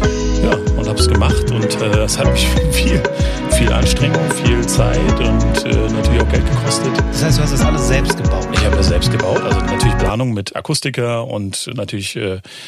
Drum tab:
CC |x---------------|----------------|----------------|----------------|
HH |----------------|----------------|----------------|----------o-----|
SH |xxxxxxxxxxxxxxxx|xxxxxxxxxxxxxxxx|xxxxxxxxxxxxxxxx|xxxxxxxxxxxxxxxx|
CP |----------------|----------------|----------------|------x---------|
SD |---r---r----r---|---r---r--rr----|---r---r----r---|---r---r--rrr---|
T2 |---------o----o-|---------o----o-|---------o----o-|---------o----o-|
BD |o---o---o---o---|o---o---o---o---|o---o---o---o---|o---o---o---o---|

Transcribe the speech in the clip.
ja, und hab's gemacht und äh, es hat mich viel, viel Anstrengung, viel Zeit und äh, natürlich auch Geld gekostet. Das heißt, du hast das alles selbst gebaut? Ich habe das selbst gebaut, also natürlich Planung mit Akustiker und natürlich äh,